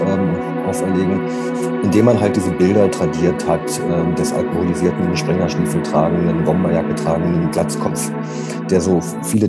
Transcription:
0, 0, Header, 1, 2, 480
1, 0, Start_track
1, 0, Tempo, 500000
1, 8970, End_track
2, 0, Start_track
2, 0, Title_t, "String section"
2, 0, Program_c, 0, 48
2, 0, Note_on_c, 0, 52, 68
2, 0, Note_on_c, 0, 59, 70
2, 0, Note_on_c, 0, 61, 58
2, 0, Note_on_c, 0, 66, 66
2, 2365, Note_off_c, 0, 52, 0
2, 2367, Note_on_c, 0, 51, 76
2, 2688, Note_on_c, 0, 57, 66
2, 3963, Note_off_c, 0, 61, 0
2, 8223, Note_off_c, 0, 51, 0
2, 8237, Note_on_c, 0, 52, 50
2, 8549, Note_on_c, 0, 69, 59
2, 8695, Note_on_c, 0, 61, 62
2, 8970, Note_off_c, 0, 52, 0
2, 8970, Note_off_c, 0, 57, 0
2, 8970, Note_off_c, 0, 59, 0
2, 8970, Note_off_c, 0, 61, 0
2, 8970, Note_off_c, 0, 66, 0
2, 8970, Note_off_c, 0, 69, 0
2, 8970, End_track
0, 0, End_of_file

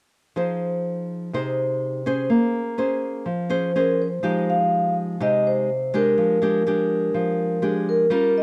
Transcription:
0, 0, Header, 1, 3, 480
1, 0, Start_track
1, 0, Key_signature, -4, "minor"
1, 0, Tempo, 483481
1, 364, Time_signature, 4, 2, 24, 8
1, 8360, End_track
2, 0, Start_track
2, 0, Title_t, "Vibraphone"
2, 0, Program_c, 0, 11
2, 3742, Note_on_c, 0, 70, 66
2, 3981, Note_off_c, 0, 70, 0
2, 3988, Note_on_c, 0, 72, 77
2, 4465, Note_on_c, 0, 77, 86
2, 4471, Note_off_c, 0, 72, 0
2, 4903, Note_off_c, 0, 77, 0
2, 5186, Note_on_c, 0, 75, 98
2, 5422, Note_off_c, 0, 75, 0
2, 5431, Note_on_c, 0, 72, 88
2, 5912, Note_off_c, 0, 72, 0
2, 5912, Note_on_c, 0, 70, 92
2, 7590, Note_on_c, 0, 68, 72
2, 7627, Note_off_c, 0, 70, 0
2, 7824, Note_off_c, 0, 68, 0
2, 7833, Note_on_c, 0, 70, 81
2, 8266, Note_off_c, 0, 70, 0
2, 8315, Note_on_c, 0, 75, 79
2, 8360, Note_off_c, 0, 75, 0
2, 8360, End_track
3, 0, Start_track
3, 0, Title_t, "Nylon-string guitar"
3, 0, Program_c, 1, 24
3, 357, Note_on_c, 1, 63, 46
3, 358, Note_on_c, 1, 53, 58
3, 363, Note_on_c, 1, 68, 49
3, 370, Note_on_c, 1, 72, 54
3, 1283, Note_off_c, 1, 63, 0
3, 1287, Note_off_c, 1, 68, 0
3, 1288, Note_off_c, 1, 72, 0
3, 1299, Note_off_c, 1, 53, 0
3, 1324, Note_on_c, 1, 48, 59
3, 1331, Note_on_c, 1, 63, 47
3, 1334, Note_on_c, 1, 68, 49
3, 1335, Note_on_c, 1, 72, 55
3, 2009, Note_off_c, 1, 68, 0
3, 2010, Note_off_c, 1, 63, 0
3, 2013, Note_off_c, 1, 72, 0
3, 2045, Note_on_c, 1, 61, 56
3, 2053, Note_on_c, 1, 72, 64
3, 2054, Note_on_c, 1, 68, 57
3, 2263, Note_off_c, 1, 48, 0
3, 2280, Note_on_c, 1, 58, 63
3, 2728, Note_off_c, 1, 61, 0
3, 2731, Note_off_c, 1, 72, 0
3, 2732, Note_off_c, 1, 68, 0
3, 2757, Note_on_c, 1, 61, 53
3, 2762, Note_on_c, 1, 68, 54
3, 2767, Note_on_c, 1, 72, 55
3, 3220, Note_off_c, 1, 58, 0
3, 3232, Note_on_c, 1, 53, 60
3, 3239, Note_off_c, 1, 61, 0
3, 3242, Note_off_c, 1, 68, 0
3, 3243, Note_off_c, 1, 72, 0
3, 3470, Note_on_c, 1, 61, 52
3, 3474, Note_on_c, 1, 68, 53
3, 3478, Note_on_c, 1, 72, 59
3, 3680, Note_off_c, 1, 68, 0
3, 3681, Note_off_c, 1, 61, 0
3, 3684, Note_off_c, 1, 72, 0
3, 3729, Note_on_c, 1, 61, 47
3, 3730, Note_on_c, 1, 68, 48
3, 3734, Note_on_c, 1, 72, 53
3, 4037, Note_off_c, 1, 61, 0
3, 4037, Note_off_c, 1, 68, 0
3, 4039, Note_off_c, 1, 72, 0
3, 4175, Note_off_c, 1, 53, 0
3, 4197, Note_on_c, 1, 53, 65
3, 4202, Note_on_c, 1, 56, 49
3, 4202, Note_on_c, 1, 63, 53
3, 4207, Note_on_c, 1, 67, 58
3, 5124, Note_off_c, 1, 56, 0
3, 5125, Note_off_c, 1, 63, 0
3, 5128, Note_off_c, 1, 67, 0
3, 5137, Note_off_c, 1, 53, 0
3, 5166, Note_on_c, 1, 48, 61
3, 5167, Note_on_c, 1, 56, 52
3, 5172, Note_on_c, 1, 63, 53
3, 5177, Note_on_c, 1, 67, 56
3, 5643, Note_off_c, 1, 56, 0
3, 5646, Note_off_c, 1, 63, 0
3, 5648, Note_off_c, 1, 67, 0
3, 5894, Note_on_c, 1, 56, 61
3, 5899, Note_on_c, 1, 62, 55
3, 5905, Note_on_c, 1, 67, 60
3, 6101, Note_off_c, 1, 48, 0
3, 6132, Note_on_c, 1, 53, 61
3, 6331, Note_off_c, 1, 56, 0
3, 6333, Note_off_c, 1, 62, 0
3, 6336, Note_off_c, 1, 67, 0
3, 6370, Note_on_c, 1, 56, 54
3, 6379, Note_on_c, 1, 62, 55
3, 6382, Note_on_c, 1, 67, 67
3, 6569, Note_off_c, 1, 56, 0
3, 6574, Note_off_c, 1, 62, 0
3, 6574, Note_off_c, 1, 67, 0
3, 6617, Note_on_c, 1, 56, 60
3, 6621, Note_on_c, 1, 62, 53
3, 6626, Note_on_c, 1, 67, 58
3, 7064, Note_off_c, 1, 53, 0
3, 7091, Note_on_c, 1, 53, 63
3, 7532, Note_off_c, 1, 56, 0
3, 7534, Note_off_c, 1, 62, 0
3, 7535, Note_off_c, 1, 67, 0
3, 7566, Note_on_c, 1, 56, 50
3, 7571, Note_on_c, 1, 67, 58
3, 7573, Note_on_c, 1, 62, 48
3, 8007, Note_off_c, 1, 56, 0
3, 8008, Note_off_c, 1, 62, 0
3, 8009, Note_off_c, 1, 67, 0
3, 8024, Note_off_c, 1, 53, 0
3, 8043, Note_on_c, 1, 55, 64
3, 8047, Note_on_c, 1, 61, 54
3, 8050, Note_on_c, 1, 65, 56
3, 8054, Note_on_c, 1, 70, 54
3, 8360, Note_off_c, 1, 55, 0
3, 8360, Note_off_c, 1, 61, 0
3, 8360, Note_off_c, 1, 65, 0
3, 8360, Note_off_c, 1, 70, 0
3, 8360, End_track
0, 0, End_of_file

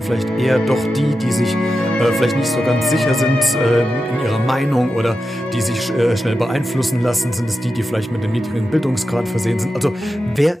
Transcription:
0, 0, Header, 1, 5, 480
1, 0, Start_track
1, 0, Tempo, 1158301
1, 25, Time_signature, 4, 2, 24, 8
1, 1465, Tempo, 1263158
1, 1945, Tempo, 1301518
1, 3996, End_track
2, 0, Start_track
2, 0, Title_t, "Cello"
2, 0, Program_c, 0, 42
2, 17, Note_on_c, 0, 69, 117
2, 484, Note_off_c, 0, 69, 0
2, 498, Note_on_c, 0, 73, 127
2, 976, Note_on_c, 0, 75, 127
2, 983, Note_off_c, 0, 73, 0
2, 1693, Note_off_c, 0, 75, 0
2, 1696, Note_on_c, 0, 73, 100
2, 1937, Note_off_c, 0, 73, 0
2, 1940, Note_on_c, 0, 73, 105
2, 2429, Note_on_c, 0, 71, 76
2, 2434, Note_off_c, 0, 73, 0
2, 3384, Note_off_c, 0, 71, 0
2, 3861, Note_on_c, 0, 71, 85
2, 3996, Note_off_c, 0, 71, 0
2, 3996, End_track
3, 0, Start_track
3, 0, Title_t, "Cello"
3, 0, Program_c, 1, 42
3, 24, Note_on_c, 1, 61, 80
3, 494, Note_off_c, 1, 61, 0
3, 506, Note_on_c, 1, 61, 91
3, 1470, Note_on_c, 1, 66, 78
3, 1476, Note_off_c, 1, 61, 0
3, 1948, Note_on_c, 1, 64, 68
3, 1953, Note_off_c, 1, 66, 0
3, 2905, Note_on_c, 1, 63, 68
3, 2910, Note_off_c, 1, 64, 0
3, 3782, Note_off_c, 1, 63, 0
3, 3867, Note_on_c, 1, 68, 65
3, 3897, Note_off_c, 1, 68, 0
3, 3996, End_track
4, 0, Start_track
4, 0, Title_t, "Cello"
4, 0, Program_c, 2, 42
4, 0, Note_on_c, 2, 52, 79
4, 494, Note_off_c, 2, 52, 0
4, 497, Note_on_c, 2, 54, 91
4, 737, Note_on_c, 2, 52, 87
4, 743, Note_off_c, 2, 54, 0
4, 978, Note_on_c, 2, 51, 91
4, 984, Note_off_c, 2, 52, 0
4, 1213, Note_on_c, 2, 49, 83
4, 1219, Note_off_c, 2, 51, 0
4, 1456, Note_off_c, 2, 49, 0
4, 1459, Note_on_c, 2, 52, 73
4, 1946, Note_on_c, 2, 54, 63
4, 1951, Note_off_c, 2, 52, 0
4, 2906, Note_off_c, 2, 54, 0
4, 2908, Note_on_c, 2, 54, 56
4, 3144, Note_off_c, 2, 54, 0
4, 3149, Note_on_c, 2, 52, 67
4, 3266, Note_on_c, 2, 56, 68
4, 3272, Note_off_c, 2, 52, 0
4, 3383, Note_on_c, 2, 54, 78
4, 3389, Note_off_c, 2, 56, 0
4, 3864, Note_on_c, 2, 56, 89
4, 3870, Note_off_c, 2, 54, 0
4, 3996, Note_off_c, 2, 56, 0
4, 3996, End_track
5, 0, Start_track
5, 0, Title_t, "Cello"
5, 0, Program_c, 3, 42
5, 24, Note_on_c, 3, 45, 86
5, 964, Note_off_c, 3, 45, 0
5, 979, Note_on_c, 3, 46, 89
5, 1464, Note_on_c, 3, 49, 73
5, 1470, Note_off_c, 3, 46, 0
5, 1942, Note_off_c, 3, 49, 0
5, 1944, Note_on_c, 3, 47, 69
5, 2893, Note_off_c, 3, 47, 0
5, 2905, Note_on_c, 3, 47, 66
5, 3767, Note_off_c, 3, 47, 0
5, 3865, Note_on_c, 3, 40, 70
5, 3996, Note_off_c, 3, 40, 0
5, 3996, End_track
0, 0, End_of_file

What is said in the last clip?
vielleicht eher doch die, die sich äh, vielleicht nicht so ganz sicher sind äh, in ihrer Meinung oder die sich äh, schnell beeinflussen lassen? Sind es die, die vielleicht mit einem niedrigen Bildungsgrad versehen sind? Also wer